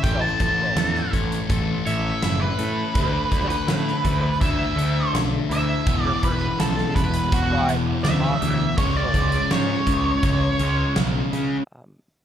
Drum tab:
HH |x-x-x-xxx-x-x-x-|x-xxx-x-x-x-x-x-|x-x-x-xxx-x-x-x-|x-xxx-x-x-x-x-x-|
SD |----oo------o---|----oo------o---|----oo------o---|----o-------o---|
BD |o-o---o-o-------|o-o---o-o-------|o-o---o-o-------|o-o---o-o-------|